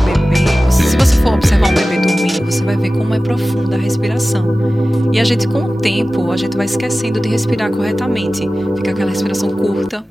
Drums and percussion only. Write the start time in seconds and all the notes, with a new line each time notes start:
0.35 closed hi-hat
0.46 snare, closed hi-hat
0.99 kick, closed hi-hat
1.12 closed hi-hat
1.43 kick
1.64 cross-stick, closed hi-hat
1.76 snare, closed hi-hat
2.08 closed hi-hat
2.17 closed hi-hat
2.29 closed hi-hat
2.34 closed hi-hat
2.61 shaker
3.05 shaker
3.26 shaker
3.29 shaker
3.31 shaker
3.34 shaker
3.37 shaker
3.58 shaker
3.70 shaker
3.90 shaker
4.02 shaker
4.23 shaker
4.34 shaker
4.55 shaker
4.66 shaker
4.86 shaker
4.99 shaker
5.19 shaker
5.30 shaker
5.51 shaker
5.63 shaker
5.84 shaker
5.95 shaker
6.16 shaker
6.27 shaker
6.47 shaker
6.60 shaker
6.80 shaker
6.91 shaker
7.12 shaker
7.24 shaker
7.45 shaker
7.57 shaker
7.77 shaker
7.88 shaker
8.09 shaker
8.20 shaker
8.42 shaker
8.53 shaker
8.74 shaker
8.87 shaker
9.07 shaker
9.17 shaker
9.38 shaker
9.50 shaker
9.70 shaker
9.83 shaker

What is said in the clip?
bebê, se você for observar um bebê dormindo, você vai ver como é profunda a respiração. E a gente, com o tempo, a gente vai esquecendo de respirar corretamente. Fica aquela uhum. respiração curta.